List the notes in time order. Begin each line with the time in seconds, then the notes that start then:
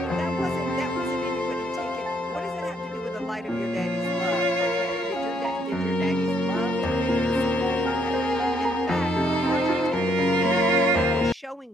Already playing: D#2 A#2 C#4 F#4
0.09 F2 C4 A4 C5
0.39 C3
0.67 C4
0.96 F4
1.23 A4
1.51 C5
1.78 F5
2.06 A5
2.35 F5
2.62 C5
2.91 A4
3.20 C4
3.47 A#2 F4 C#5
3.77 F3
4.04 C#4
4.32 F4
4.57 A#4
4.88 C#5
5.12 C#4 G#4
5.16 F5
5.45 A#5
5.69 F#2 C4 A#4
6.01 C#3
6.25 A#3 C#4
6.55 F4
6.79 C4 C5
6.83 D#2
7.09 A#2
7.35 C4 C#4
7.61 F#4
7.85 C4 G#4 A#4
8.13 C5
8.40 F#5
8.65 A#5
8.88 F2 D#4 A4
9.16 C3
9.41 C4 C5
9.69 F4
9.92 F#2 F4 A#4
10.19 C#3
10.44 A#3 C#5
10.70 C#4
10.94 D#2 A#4 C5
11.21 A#2